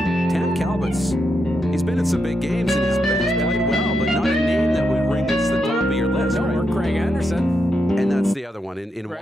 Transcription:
0.00 0.92 A5 loud
0.05 0.56 F2 medium
0.05 0.37 F2 medium
0.05 0.37 C3 medium
0.40 0.56 F2 medium
0.40 0.57 C3 medium
0.58 1.09 C2 medium
0.58 0.89 F2 medium
0.58 0.90 D3 medium
0.93 1.09 F2 medium
0.93 1.09 D3 medium
1.10 1.61 D#2 medium
1.10 1.42 F2 medium
1.10 1.42 C3 loud
1.45 1.61 F2 medium
1.45 1.61 C3 medium
1.62 2.13 F2 medium
1.62 1.94 F2 medium
1.62 1.94 D3 medium
1.97 2.13 F2 medium
1.97 2.13 D3 medium
2.14 2.65 A#1 medium
2.14 2.46 A#2 medium
2.14 2.46 F3 medium
2.49 2.65 A#2 medium
2.49 2.65 F3 medium
2.66 3.17 C2 medium
2.66 2.98 A#2 medium
2.66 2.98 G3 medium
2.66 3.03 C#5 loud
3.02 3.18 A#2 medium
3.02 3.18 G3 medium
3.02 3.19 D5 medium
3.18 3.70 A#1 medium
3.18 3.50 A#2 medium
3.18 3.51 F3 medium
3.18 3.69 E5 loud
3.53 3.70 A#2 medium
3.53 3.70 F3 medium
3.71 4.22 D2 medium
3.71 4.02 A#2 medium
3.71 4.03 G3 medium
3.71 4.08 E5 loud
4.06 4.22 A#2 medium
4.06 4.22 G3 medium
4.06 4.12 F5 loud
4.23 4.74 D#2 medium
4.23 4.55 D#3 medium
4.23 4.55 A#3 medium
4.23 5.28 D#5 loud
4.58 4.74 D#3 medium
4.58 4.74 A#3 medium
4.76 5.27 C#2 medium
4.76 5.07 D#3 medium
4.76 5.07 C4 medium
5.10 5.26 D#3 medium
5.10 5.27 C4 medium
5.28 5.60 A#1 medium
5.28 5.59 D#3 medium
5.28 5.59 A#3 medium
5.28 5.61 C#5 medium
5.62 5.79 D#3 medium
5.62 5.79 A#3 medium
5.62 6.64 A#4 medium
5.62 muted fingered electric bass stroke soft
5.80 6.31 C2 medium
5.80 6.11 D#3 medium
5.80 6.12 C4 medium
6.15 6.31 D#3 medium
6.15 6.31 C4 medium
6.32 6.83 D2 medium
6.32 6.64 A#2 medium
6.32 6.64 F3 medium
6.64 6.83 A#2 medium
6.64 6.83 F3 medium
6.64 7.16 G#4 medium
6.84 7.35 D#2 medium
6.84 7.16 A#2 medium
6.84 7.16 G3 medium
7.20 7.35 A#2 medium
7.20 7.36 G3 medium
7.37 7.88 F2 medium
7.37 7.69 A#2 medium
7.37 7.69 F3 medium
7.72 7.88 A#2 medium
7.72 7.88 F3 medium
7.89 8.35 G2 medium
7.89 8.21 A#2 medium
7.89 8.21 G3 medium
8.24 8.35 A#2 medium
8.24 8.35 G3 medium

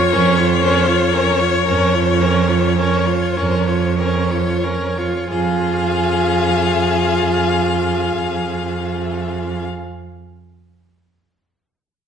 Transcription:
0.00 0.14 F4 medium
0.00 0.14 C#5 medium
0.00 4.60 C#5 loud
0.13 1.47 F2 loud
0.13 0.39 C#4 loud
0.13 0.37 A#4 medium
0.36 0.61 F4 medium
0.36 0.61 C#5 medium
0.61 0.88 C#4 loud
0.61 0.88 A#4 medium
0.86 1.15 F4 medium
0.86 1.14 C#5 medium
1.12 1.41 C#4 medium
1.12 1.40 A#4 medium
1.39 1.66 F4 medium
1.39 1.64 C#5 medium
1.64 3.16 F2 loud
1.64 1.95 C#4 medium
1.64 1.95 A#4 medium
1.93 2.22 F4 medium
1.93 2.22 C#5 medium
2.21 2.50 C#4 medium
2.21 2.51 A#4 medium
2.48 2.76 F4 medium
2.48 2.78 C#5 medium
2.76 3.07 C#4 medium
2.76 3.08 A#4 medium
3.06 3.38 F4 medium
3.06 3.38 C#5 medium
3.36 5.08 F2 loud
3.36 3.68 C#4 medium
3.36 3.69 A#4 medium
3.67 3.97 F4 medium
3.67 3.98 C#5 medium
3.98 4.32 C#4 medium
3.98 4.32 A#4 medium
4.30 4.65 F4 medium
4.30 4.66 C#5 medium
4.63 4.99 C#4 medium
4.63 5.00 A#4 medium
4.97 5.29 F4 medium
4.97 5.29 C#5 medium
5.29 9.63 F2 medium
5.29 9.63 F4 medium
5.29 9.63 G#4 loud
5.29 9.65 F5 loud

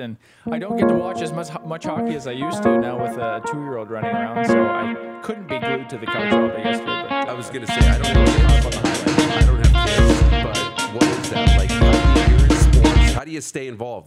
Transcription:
0.47 0.56 A#3 medium
0.70 0.79 A#3 medium
0.81 0.92 G#3 medium
0.81 0.95 A#3 medium
0.81 0.95 F4 medium
0.81 0.95 C#5 medium
0.93 1.15 F4 medium
1.16 1.24 A#3 medium
1.84 1.90 D#4 medium
1.96 2.07 A#3 medium
2.42 2.50 F4 medium
2.53 2.64 G#3 medium
2.65 2.78 A#3 medium
2.65 2.78 F4 medium
2.65 2.70 G#4 medium
2.65 2.78 C#5 medium
2.99 3.08 A#3 medium
3.22 3.33 F4 medium
3.45 3.50 A#4 medium
4.03 4.13 A#3 medium
4.14 4.22 A#3 medium
4.36 4.45 A#3 medium
4.48 4.58 G#3 medium
4.48 4.62 A#3 medium
4.48 4.62 F4 medium
4.48 4.62 C#5 medium
4.59 4.81 F4 medium
4.82 4.91 A#3 medium
5.51 5.56 D#4 medium
5.62 5.73 A#3 medium
6.08 6.16 F4 medium
6.19 6.30 G#3 medium
6.31 6.45 A#3 medium
6.31 6.45 F4 medium
6.31 6.36 G#4 medium
6.31 6.45 C#5 medium
6.65 6.74 A#3 medium
6.88 7.00 F4 medium
7.11 7.22 C#4 medium
7.69 7.79 A#3 medium
7.80 7.89 A#3 medium
7.80 kick loud
7.80 closed hi-hat medium
7.92 closed hi-hat soft
8.03 8.12 A#3 medium
8.03 closed hi-hat medium
8.14 8.25 G#3 medium
8.14 8.28 A#3 medium
8.14 8.28 F4 medium
8.14 8.28 C#5 medium
8.14 kick medium
8.26 8.48 F4 medium
8.26 snare loud
8.26 closed hi-hat medium
8.38 kick medium
8.49 8.57 A#3 medium
8.49 kick medium
8.49 closed hi-hat medium
8.62 closed hi-hat soft
8.72 closed hi-hat medium
8.84 snare soft
8.94 closed hi-hat medium
9.06 snare soft
9.18 9.23 D#4 medium
9.18 snare loud
9.18 closed hi-hat medium
9.29 9.40 A#3 medium
9.41 kick medium
9.41 closed hi-hat medium
9.64 kick loud
9.64 closed hi-hat medium
9.75 9.83 F4 medium
9.86 9.97 G#3 medium
9.86 open hi-hat medium
9.98 10.11 A#3 medium
9.98 10.11 F4 medium
9.98 10.03 G#4 medium
9.98 10.11 C#5 medium
9.98 kick medium
10.09 snare loud
10.09 closed hi-hat medium
10.21 kick medium
10.32 10.40 A#3 medium
10.55 10.66 F4 medium
10.55 closed hi-hat medium
10.78 10.83 A#4 medium
10.78 closed hi-hat medium
11.01 snare loud
11.01 closed hi-hat medium
11.13 closed hi-hat soft
11.24 closed hi-hat medium
11.36 11.45 A#3 medium
11.47 11.55 A#3 medium
11.47 kick loud
11.47 closed hi-hat medium
11.58 closed hi-hat soft
11.69 11.78 A#3 medium
11.69 closed hi-hat medium
11.81 11.91 G#3 medium
11.81 11.94 A#3 medium
11.81 11.94 F4 medium
11.81 11.94 C#5 medium
11.81 kick medium
11.92 12.14 F4 medium
11.92 snare loud
11.92 closed hi-hat medium
12.05 kick medium
12.15 12.24 A#3 medium
12.15 snare medium
12.15 closed hi-hat medium
12.27 kick medium
12.38 kick medium
12.38 closed hi-hat medium
12.50 snare medium
12.50 closed hi-hat medium
12.61 kick medium
12.73 kick medium
12.73 closed hi-hat medium
12.84 12.89 D#4 medium
12.84 snare loud
12.84 closed hi-hat medium
12.96 13.06 A#3 medium
12.96 kick medium
13.07 closed hi-hat medium

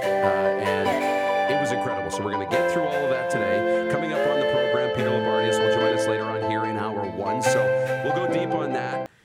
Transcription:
0.02 2.46 G2 medium
0.02 0.62 G4 medium
0.02 0.24 B4 medium
0.02 0.60 D5 loud
0.02 0.23 D5 medium
0.02 0.23 G5 medium
0.02 0.22 B5 medium
0.24 0.43 B4 soft
0.24 0.43 D5 soft
0.24 0.44 B5 medium
0.44 0.64 B4 medium
0.44 0.64 D5 medium
0.44 0.64 G5 medium
0.44 0.64 B5 medium
0.65 0.84 G4 medium
0.65 0.85 A4 medium
0.65 0.84 B4 medium
0.65 0.84 D5 medium
0.65 0.85 D5 medium
0.65 0.84 G5 medium
0.65 0.84 B5 medium
0.84 1.64 G3 medium
0.84 1.64 B3 soft
0.84 1.65 D4 medium
0.84 1.05 G4 medium
0.84 1.05 B4 medium
0.84 1.06 D5 medium
0.84 0.94 D5 medium
0.84 0.92 G5 loud
0.84 1.05 G5 medium
0.84 1.06 B5 medium
0.91 1.02 C5 medium
0.91 1.02 E5 medium
1.00 2.09 D5 medium
1.00 2.09 G5 loud
1.07 1.27 B4 soft
1.07 1.27 D5 medium
1.07 1.27 B5 medium
1.28 1.47 B4 medium
1.28 1.47 D5 medium
1.28 1.47 G5 medium
1.28 1.46 B5 medium
1.48 1.68 G4 medium
1.48 1.68 B4 medium
1.48 1.68 D5 medium
1.48 1.68 G5 medium
1.48 1.68 B5 medium
1.70 1.89 B4 medium
1.70 1.89 D5 medium
1.70 1.89 G5 medium
1.70 1.89 B5 medium
1.90 2.10 B4 soft
1.90 2.10 D5 soft
1.90 2.09 B5 medium
2.12 2.31 B4 medium
2.12 2.31 D5 medium
2.12 2.31 G5 medium
2.12 2.31 B5 medium
2.33 2.52 G4 medium
2.33 2.51 B4 medium
2.33 2.51 D5 medium
2.33 2.52 G5 medium
2.33 2.52 B5 medium
2.49 4.93 F2 medium
2.49 2.88 F4 medium
2.49 2.71 A4 medium
2.49 2.89 C5 loud
2.49 2.71 C5 loud
2.49 2.72 F5 medium
2.73 2.93 C5 soft
2.73 2.92 F5 medium
2.91 4.11 F4 medium
2.91 3.13 A4 medium
2.91 4.11 C5 loud
2.91 3.13 C5 medium
2.95 3.13 F5 medium
3.14 3.33 A4 medium
3.14 3.34 C5 medium
3.14 3.33 F5 medium
3.32 4.12 A3 soft
3.32 4.12 C4 soft
3.32 4.12 F4 medium
3.32 3.54 A4 medium
3.32 3.54 C5 medium
3.32 3.53 F5 medium
3.54 3.73 C5 soft
3.54 3.74 F5 medium
3.74 3.95 A4 medium
3.74 3.94 C5 medium
3.74 3.94 F5 medium
3.95 4.13 A4 medium
3.95 4.14 C5 medium
3.95 4.14 F5 medium
4.14 4.35 A4 medium
4.14 4.94 A4 medium
4.14 4.35 C5 medium
4.14 4.93 D5 loud
4.14 4.35 F5 medium
4.36 4.55 C5 soft
4.36 4.56 F5 soft
4.56 4.76 A4 medium
4.56 4.76 C5 medium
4.56 4.76 F5 medium
4.77 4.97 A4 soft
4.77 4.97 C5 medium
4.77 4.96 F5 medium
4.97 7.41 A2 medium
4.97 5.18 E4 medium
4.97 5.18 A4 medium
4.97 6.59 A4 loud
4.97 6.59 C5 loud
4.97 5.18 E5 medium
4.97 5.17 A5 medium
5.18 5.38 E4 soft
5.18 5.38 A4 soft
5.18 5.39 A5 medium
5.39 5.60 E4 medium
5.39 5.59 A4 medium
5.39 5.59 E5 medium
5.39 5.59 A5 medium
5.60 5.80 E4 medium
5.60 5.80 A4 medium
5.60 5.79 C5 medium
5.60 5.79 E5 medium
5.60 5.80 A5 medium
5.79 6.60 A3 medium
5.79 6.60 C4 soft
5.79 6.60 E4 medium
5.79 6.01 E4 medium
5.79 6.00 A4 medium
5.79 6.01 C5 medium
5.79 6.01 E5 medium
5.79 5.99 A5 medium
6.00 6.20 E4 medium
6.00 6.20 A4 medium
6.00 6.21 A5 medium
6.20 6.42 E4 medium
6.20 6.41 A4 medium
6.20 6.41 E5 medium
6.20 6.41 A5 medium
6.42 6.63 E4 medium
6.42 6.63 A4 medium
6.42 6.63 C5 medium
6.42 6.63 E5 medium
6.42 6.63 A5 medium
6.64 6.84 E4 medium
6.64 6.83 A4 medium
6.64 6.84 E5 medium
6.64 6.83 A5 medium
6.84 7.02 E4 soft
6.84 7.03 A4 soft
6.84 7.04 A5 medium
7.03 7.24 E4 medium
7.03 7.25 A4 medium
7.03 7.24 E5 medium
7.03 7.24 A5 medium
7.26 7.45 E4 medium
7.26 7.46 A4 medium
7.26 7.45 C5 medium
7.26 7.44 E5 medium
7.26 7.46 A5 medium
7.44 9.06 C3 medium
7.44 7.66 E4 medium
7.44 7.66 G4 medium
7.44 7.83 C5 loud
7.44 7.66 C5 medium
7.44 7.66 E5 medium
7.44 7.65 G5 medium
7.66 7.88 E4 soft
7.66 7.87 C5 soft
7.66 7.87 G5 medium
7.86 8.08 E4 medium
7.86 8.65 C5 loud
7.86 8.08 C5 medium
7.86 8.08 E5 medium
7.86 8.08 G5 medium
8.09 8.29 E4 medium
8.09 8.29 G4 medium
8.09 8.29 C5 medium
8.09 8.28 E5 medium
8.09 8.29 G5 medium
8.28 9.06 G3 soft
8.28 9.06 C4 soft
8.28 9.06 E4 medium
8.28 8.50 E4 medium
8.28 8.50 C5 medium
8.28 8.49 E5 medium
8.28 8.49 G5 medium
8.50 8.70 E4 soft
8.50 8.70 C5 medium
8.50 8.70 G5 medium
8.70 8.91 E4 medium
8.70 8.91 C5 medium
8.70 8.91 E5 medium
8.70 8.91 G5 medium
8.93 9.06 E4 medium
8.93 9.06 G4 medium
8.93 9.06 C5 medium
8.93 9.06 E5 medium
8.93 9.06 G5 medium

